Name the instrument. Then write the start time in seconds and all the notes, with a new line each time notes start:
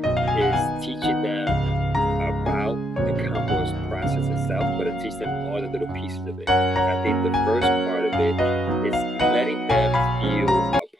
grand piano
0.04 B0 B1 D#5
0.17 F5
0.27 G#5
0.41 F#5
0.53 D#3 B3 D#4 G#5
1.02 D#3 B3 D#4 F#5
1.47 C#1 C#2 F5
1.95 C#3 G#3 G#4 A#5
2.46 C#3 G#3 G#4 G#5
2.96 A#0 A#1 C#3 A#3 F#4 C#5
3.35 F5
3.48 B0 B1 D#3 A#3 F#4 F#5
4.02 C#1 C#2 C#3 B3 C#4 F5
4.61 F#3 A#3 C#4 F5
5.24 C#3 F#5
5.89 F#2
6.47 F#2 A#4 C#5 F#5
6.76 C#5 F#5 A#5
7.06 F#3 A#3 C#4
7.34 G#5
7.62 F#3 A#3 C#4 A#4 C#5 F#5
8.13 F#2 F5
8.38 F#4 B4 D#5
8.67 F#3 B3 D#4
8.93 F5
9.20 F#3 B3 D#4 B4 D#5 F#5
9.70 B1 C#5 F5 G#5
9.94 F5 G#5 B5
10.23 F3 G#3 C#4
10.48 A#5
10.73 F3 G#3 C#4 C#5 F5 G#5